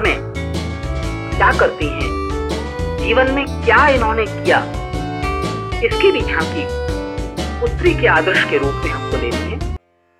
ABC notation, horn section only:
X:1
M:4/4
L:1/16
Q:"Swing" 1/4=123
K:G
V:1 name="Horn section"
z2 [B,GB]2 [A,^CG^c]4 [G,A,Cc]6 z2 | z2 [A,FA]2 [G,B,DB]4 [F,A,DA]4 [F,A,DA]3 z | z2 [B,GB]2 [A,CFc]4 [A,Fcf]6 z2 | z2 [A,FA]2 [G,B,FB]4 [F,A,DA]4 [D,G,B,G]3 z |
z2 [B,GB]2 [A,CGc]4 [A,CGc]6 z2 |]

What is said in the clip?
में क्या करती हैं? जीवन में क्या इन्होंने किया? इसकी भी झांकी पुत्री के आदर्श के रूप में हमको लेनी है।